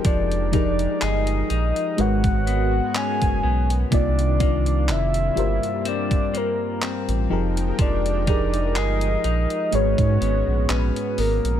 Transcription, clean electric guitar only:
X:1
M:4/4
L:1/8
Q:"Swing 16ths" 1/4=62
K:Flyd
V:1 name="Clean electric guitar"
F, _E _A E ^G,, B, ^C B, | C, _B,2 G,, C B, C F, | F, _E _A E ^G,, B, ^C B, |]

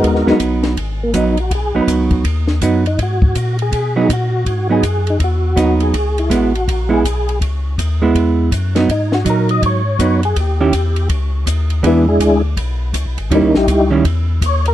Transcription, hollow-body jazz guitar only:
X:1
M:4/4
L:1/8
Q:"Swing" 1/4=163
K:G#m
V:1 name="Hollow-body jazz guitar"
z [F,B,D]3 z2 [F,B,D] z | z [F,B,D]3 z2 [F,B,D] z | z4 z [F,B,D] z2 | z [F,B,D] z4 [F,B,D]2 |
z2 [G,B,E] z2 [G,B,E] z2 | z3 [G,B,E]3 z [F,B,D] | z2 [F,D]3 z [F,B,D] z | z [D,CE=G] z6 |
[E,B,=DG] z6 z | [D,=G,CE] z2 [D,G,CE] z4 |]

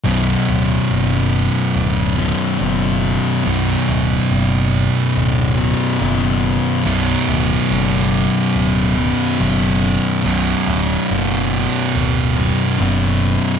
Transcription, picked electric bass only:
X:1
M:4/4
L:1/8
Q:1/4=71
K:Bm
V:1 name="Picked electric bass" clef=bass
B,,,, D,,, F,,,2 D,,,2 F,,,2 | B,,,, D,,, F,,,2 D,,,2 F,,,2 | B,,,, D,,, F,,,2 D,,,2 F,,,2 | B,,,, D,,, F,,,2 D,,,2 F,,,2 |]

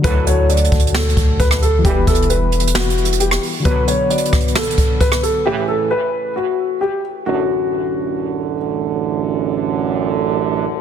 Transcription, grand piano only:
X:1
M:4/4
L:1/8
Q:1/4=133
K:D
V:1 name="Grand piano"
B c d2 A2 B A | G A B2 F2 G z | B c d2 A2 B A | G A B2 F2 G z |
F6 z2 | z8 |]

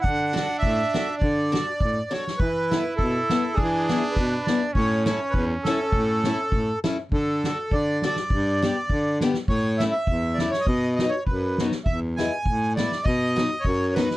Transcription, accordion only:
X:1
M:2/4
L:1/16
Q:"Swing" 1/4=102
K:A
V:1 name="Accordion"
f4 e4 | d6 c2 | B4 A4 | G4 B2 d2 |
c2 c2 B2 A2- | A6 z2 | [K:D] A4 d2 d2- | d6 z2 |
c2 e e3 d c | ^d2 d c B3 z | e2 ^g4 d2 | ^d4 c2 B2 |]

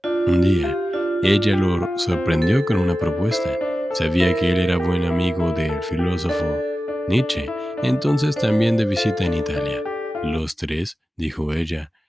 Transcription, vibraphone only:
X:1
M:7/8
L:1/8
Q:1/4=101
K:Dm
V:1 name="Vibraphone"
F2 G F4- | F A3 c3 | B6- B | A6 z |
c2 A4- A |]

